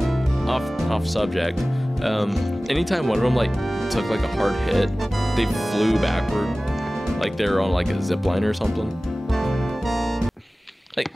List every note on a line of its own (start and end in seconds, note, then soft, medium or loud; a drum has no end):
0.00 0.38 C2 loud
0.00 5.06 D3 medium
0.00 0.27 G3 medium
0.00 0.38 G3 medium
0.00 0.37 A#3 medium
0.00 0.25 C4 medium
0.00 0.28 D4 medium
0.00 0.23 E4 medium
0.00 0.38 F4 medium
0.00 0.28 F4 medium
0.00 0.25 F4 medium
0.00 0.25 A4 medium
0.00 0.29 A#4 medium
0.00 0.25 E5 medium
0.00 kick soft
0.00 snare medium
0.00 hi-hat pedal medium
0.00 ride medium
0.25 1.00 F3 medium
0.25 1.00 A3 medium
0.25 1.02 C4 medium
0.25 1.00 D4 medium
0.25 1.02 F4 medium
0.25 1.02 A4 medium
0.25 1.02 D5 medium
0.25 kick loud
0.25 crash medium
0.39 0.77 D2 loud
0.39 0.67 D3 soft
0.39 0.67 A3 soft
0.39 3.51 A3 medium
0.39 3.51 C4 medium
0.39 0.68 C4 medium
0.39 5.07 F4 medium
0.39 0.69 F4 medium
0.78 1.17 E2 loud
0.78 1.06 D3 medium
0.78 1.07 A3 medium
0.78 1.07 C4 medium
0.78 1.07 F4 medium
0.78 kick soft
0.78 snare medium
0.78 hi-hat pedal medium
0.78 ride medium
1.05 ride medium
1.17 1.56 F2 medium
1.17 1.45 D3 medium
1.17 1.46 A3 medium
1.17 1.47 C4 medium
1.17 1.47 F4 medium
1.17 kick soft
1.17 ride medium
1.44 ride medium
1.56 1.95 C3 medium
1.56 1.84 D3 medium
1.56 1.85 A3 medium
1.56 1.85 C4 medium
1.56 1.85 F4 medium
1.56 kick soft
1.56 snare medium
1.56 hi-hat pedal medium
1.56 ride medium
1.96 2.35 A2 loud
1.96 2.24 D3 medium
1.96 2.24 A3 medium
1.96 2.25 C4 medium
1.96 2.25 F4 medium
1.96 kick soft
1.96 ride medium
2.35 2.60 F2 medium
2.35 2.63 D3 medium
2.35 2.63 A3 medium
2.35 2.64 C4 medium
2.35 2.64 F4 medium
2.35 kick soft
2.35 snare medium
2.35 hi-hat pedal medium
2.35 ride medium
2.62 muted upright bass stroke soft
2.62 snare medium
2.74 3.13 D2 medium
2.74 3.02 D3 medium
2.74 3.03 A3 medium
2.74 3.03 C4 medium
2.74 3.04 F4 medium
2.74 kick soft
2.74 ride medium
3.01 3.08 G4 medium
3.01 snare soft
3.06 3.10 E4 medium
3.06 3.11 A4 medium
3.06 3.11 C5 medium
3.06 3.11 G5 medium
3.14 3.52 C2 loud
3.14 3.52 C3 medium
3.14 3.41 D3 medium
3.14 3.52 F3 medium
3.14 3.42 A3 medium
3.14 3.52 A3 medium
3.14 3.42 C4 medium
3.14 3.43 F4 medium
3.14 kick soft
3.14 snare medium
3.14 hi-hat pedal medium
3.14 ride medium
3.18 3.53 F4 medium
3.18 3.53 C5 medium
3.18 3.53 D5 medium
3.18 3.53 A5 medium
3.53 3.92 G1 medium
3.53 3.81 G2 soft
3.53 3.81 F3 soft
3.53 5.10 G3 medium
3.53 5.10 A#3 medium
3.53 3.92 A#3 medium
3.53 3.82 A#3 medium
3.53 3.94 D4 medium
3.53 3.82 D4 medium
3.53 3.94 F4 medium
3.53 3.93 G4 medium
3.53 3.94 A#4 medium
3.53 3.94 D5 medium
3.53 kick soft
3.53 ride medium
3.57 3.95 G5 loud
3.80 snare medium
3.92 4.17 A#1 loud
3.92 4.20 G2 medium
3.92 4.32 D3 medium
3.92 4.20 F3 medium
3.92 4.32 F3 medium
3.92 4.32 A#3 medium
3.92 4.21 A#3 medium
3.92 4.21 D4 medium
3.92 kick soft
3.92 snare medium
3.92 hi-hat pedal medium
3.92 ride medium
3.97 4.34 G4 loud
3.97 4.34 D5 medium
3.97 4.34 F5 loud
3.97 4.34 A#5 loud
4.19 muted upright bass stroke soft
4.19 kick medium
4.19 ride medium
4.31 4.70 A1 medium
4.31 4.59 G2 soft
4.31 4.60 F3 medium
4.31 4.60 A#3 medium
4.31 4.69 A#3 medium
4.31 4.69 D4 medium
4.31 4.61 D4 medium
4.31 4.70 F4 medium
4.31 4.70 G4 medium
4.31 4.70 D5 medium
4.31 kick soft
4.31 ride medium
4.36 4.71 A#4 loud
4.36 4.71 G5 loud
4.58 kick medium
4.71 5.09 G1 loud
4.71 4.99 G2 medium
4.71 4.99 F3 medium
4.71 4.84 A#3 medium
4.71 5.00 A#3 medium
4.71 4.85 D4 medium
4.71 5.00 D4 medium
4.71 4.85 D4 medium
4.71 4.84 F4 medium
4.71 4.85 G4 medium
4.71 4.85 A#4 medium
4.71 4.85 F5 medium
4.71 snare medium
4.71 hi-hat pedal medium
4.71 ride medium
4.98 5.04 A3 medium
4.98 5.05 F4 medium
4.98 5.05 A#4 medium
4.98 5.05 D5 medium
4.98 5.05 A5 loud
4.98 snare medium
5.10 5.49 G#1 loud
5.10 5.38 G#2 soft
5.10 5.47 D3 medium
5.10 5.47 F3 loud
5.10 5.38 F3 soft
5.10 6.66 G#3 medium
5.10 6.66 B3 medium
5.10 5.47 B3 loud
5.10 5.39 B3 soft
5.10 10.29 D4 medium
5.10 5.39 D4 soft
5.10 6.66 F4 medium
5.10 5.48 G#4 loud
5.10 5.48 D5 loud
5.10 5.48 F5 loud
5.10 5.48 B5 loud
5.10 kick soft
5.10 ride medium
5.49 5.88 A#1 medium
5.49 5.77 G#2 medium
5.49 5.87 D3 medium
5.49 5.88 F3 loud
5.49 5.78 F3 medium
5.49 5.88 G#3 loud
5.49 5.78 B3 medium
5.49 5.78 D4 medium
5.49 kick soft
5.49 snare loud
5.49 hi-hat pedal medium
5.49 ride medium
5.53 5.91 F4 loud
5.53 5.90 B4 loud
5.53 5.90 D5 loud
5.53 5.91 G#5 loud
5.89 6.27 B1 medium
5.89 6.17 G#2 medium
5.89 6.25 D3 medium
5.89 6.26 F3 medium
5.89 6.17 F3 medium
5.89 6.26 G#3 medium
5.89 6.18 B3 medium
5.89 6.18 D4 medium
5.89 6.27 F4 medium
5.89 6.27 B4 medium
5.89 6.27 D5 loud
5.89 6.27 G#5 loud
5.89 kick soft
5.89 ride medium
6.28 6.67 C#2 loud
6.28 6.56 G#2 medium
6.28 6.56 F3 medium
6.28 6.55 A#3 medium
6.28 6.57 B3 medium
6.28 6.57 D4 medium
6.28 6.56 G4 medium
6.28 6.56 C#5 medium
6.28 6.55 E5 medium
6.28 6.56 A#5 loud
6.28 kick soft
6.28 snare medium
6.28 hi-hat pedal medium
6.28 ride medium
6.54 7.29 C3 medium
6.54 7.29 F3 medium
6.54 7.29 A3 medium
6.54 7.30 F4 medium
6.54 7.30 C5 medium
6.54 7.30 D5 loud
6.54 7.30 A5 loud
6.54 snare soft
6.54 ride medium
6.67 7.06 D2 loud
6.67 6.95 D3 soft
6.67 6.96 A3 soft
6.67 9.79 C4 medium
6.67 6.96 C4 soft
6.67 6.97 F4 medium
6.67 kick soft
6.67 ride medium
6.93 snare medium
7.06 7.45 E2 medium
7.06 7.34 D3 medium
7.06 7.34 A3 medium
7.06 7.35 C4 medium
7.06 7.35 F4 medium
7.06 kick soft
7.06 snare loud
7.06 hi-hat pedal medium
7.06 ride medium
7.33 ride medium
7.46 7.84 F2 loud
7.46 7.74 D3 medium
7.46 7.74 A3 medium
7.46 7.75 C4 medium
7.46 7.75 F4 medium
7.46 kick soft
7.46 snare soft
7.46 ride medium
7.72 kick medium
7.85 8.23 G2 loud
7.85 8.13 D3 medium
7.85 8.14 A3 medium
7.85 8.14 C4 medium
7.85 8.14 F4 medium
7.85 kick soft
7.85 snare medium
7.85 hi-hat pedal medium
7.85 ride medium
8.24 8.63 F2 loud
8.24 8.52 D3 soft
8.24 8.53 A3 medium
8.24 8.53 C4 medium
8.24 8.53 F4 medium
8.24 kick soft
8.24 ride medium
8.64 9.02 E2 loud
8.64 8.91 D3 medium
8.64 8.92 A3 medium
8.64 8.92 C4 medium
8.64 8.93 F4 medium
8.64 kick soft
8.64 snare medium
8.64 hi-hat pedal medium
8.64 ride medium
8.91 ride soft
9.03 9.41 D2 medium
9.03 9.31 D3 medium
9.03 9.31 A3 medium
9.03 9.32 C4 medium
9.03 9.32 F4 medium
9.03 kick soft
9.03 ride medium
9.29 9.78 C3 loud
9.29 9.78 F3 loud
9.29 9.78 A3 loud
9.29 9.79 F4 medium
9.29 9.79 C5 medium
9.29 9.79 D5 medium
9.29 9.79 A5 medium
9.29 kick loud
9.29 crash medium
9.42 9.67 C2 loud
9.42 9.70 D3 medium
9.42 9.70 A3 medium
9.42 9.71 C4 medium
9.42 9.71 F4 medium
9.42 hi-hat pedal medium
9.69 muted upright bass stroke soft
9.69 ride medium
9.81 10.20 A#1 medium
9.81 10.09 A#2 soft
9.81 10.19 D3 medium
9.81 10.19 F3 medium
9.81 10.10 A3 soft
9.81 10.29 A#3 medium
9.81 10.19 A#3 medium
9.81 10.10 D4 soft
9.81 10.11 F4 soft
9.81 10.20 D5 loud
9.81 10.20 A#5 loud
9.81 kick soft
9.81 ride medium
9.85 10.20 F4 loud
9.85 10.20 A5 loud
10.20 10.29 G1 loud
10.20 10.29 A#2 medium
10.20 10.29 D3 loud
10.20 10.29 F3 medium
10.20 10.29 A3 medium
10.20 10.29 A#3 loud
10.20 10.29 D4 medium
10.20 10.29 F4 medium
10.20 kick soft
10.20 snare loud
10.20 hi-hat pedal medium
10.20 ride medium
10.24 10.29 F4 loud
10.24 10.29 A#4 loud
10.24 10.29 D5 loud
10.24 10.29 A5 loud